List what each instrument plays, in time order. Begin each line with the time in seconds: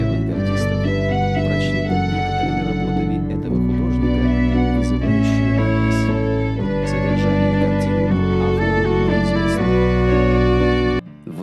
Already playing: double bass A1, felt piano A2 C#4 E4 C#5, viola E4
0.08 cello E3, viola F#4
0.32 double bass G1, felt piano G2, cello D3, viola G4, violin section D5
0.58 cello B2, viola A4
0.84 cello D3, felt piano D4 G4 B4, viola B4, violin section E5
1.10 cello B2, violin section F#5
1.36 cello D3, felt piano D4 G4 B4, violin section E5
1.63 cello B2
1.88 double bass F#1, felt piano F#2, cello E3, viola A4, violin section F#5
2.16 cello D3
2.43 cello E3, felt piano D4 E4 A4
2.71 cello D3
2.96 cello E3, felt piano D4 E4 A4
3.23 cello D3
3.49 felt piano B1, double bass B1, cello B3, viola D5
4.01 felt piano D4 F#4 B4, violin section D5
4.27 violin section E5
4.53 felt piano D4 F#4 B4, violin section F#5
4.78 violin section D5
5.03 double bass A1, felt piano A2, cello C#4, viola C#5, violin section E5
5.57 felt piano C#4 A4 C#5, cello E4, violin section C#5
6.09 felt piano C#4 A4 C#5, violin section A4
6.59 double bass G1, felt piano G2, cello D4, viola B4, violin section B4
6.84 violin section C#5
7.09 felt piano B3 D4 D5, violin section D5
7.60 felt piano B3 D4 D5, violin section B4
8.10 double bass F#1, felt piano F#2, cello F#4, violin section A4, viola D5
8.60 felt piano A3 E4 D5, cello A4
8.85 cello F#4
9.10 felt piano A3 E4 D5, cello D4, violin section D5
9.35 cello E4
9.58 felt piano B1, double bass B1, cello F#4, violin section B4
10.08 felt piano B3 D4 D5, violin section C#5
10.34 violin section D5
10.60 felt piano B3 D4 D5